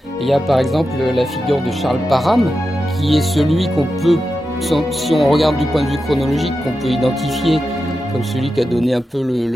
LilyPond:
<<
  \new Staff \with { instrumentName = "Violin section" } { \time 4/4 \key fis \major \tempo 4 = 109 ais'4 cis''8 a''4 fis''8 eis''8 dis''8 | fis''8 gis''8 fis''8 eis''8 dis''8 cis''8 cis''4 | b'4 dis''8 b''8 fis''8 gis''8 fis''8 fis''8 | eis''2.~ eis''8 r8 | }
  \new Staff \with { instrumentName = "Violin section" } { \time 4/4 \key fis \major << { ais'8 cis''8 ais'8 cis''8 c''8 a'8 c''8 a'8 | ais'8 cis''8 ais'8 cis''8 ais'8 cis''8 ais'8 cis''8 | b'4 b'4 gis'4 gis'4 | gis'2.~ gis'8 r8 | } \\ { ais'8 fis'8 ais'8 fis'8 a'8 fis'8 a'8 fis'8 | ais'8 fis'8 ais'8 fis'8 ais'8 fis'8 ais'8 fis'8 | fis'4 fis'8 eis'8 dis'4 dis'4 | eis'2.~ eis'8 r8 | } >> }
  \new Staff \with { instrumentName = "Viola section" } { \time 4/4 \key fis \major <ais cis'>8 <fis ais>8 <ais cis'>8 <fis ais>8 <dis dis'>8 <fis c'>8 <dis dis'>8 <fis c'>8 | <ais cis'>8 <fis ais>8 <ais cis'>8 <fis ais>8 <ais cis'>8 <fis ais>8 <ais cis'>8 <fis ais>8 | <fis b>4 <fis b>4 <gis b>4 <gis b>4 | <gis cis'>2.~ <gis cis'>8 r8 | }
  \new Staff \with { instrumentName = "Cello section" } { \clef bass \time 4/4 \key fis \major fis,1~ | fis,1 | dis,1 | cis,4 cis,4 eis,8 gis,4 eis,8 | }
>>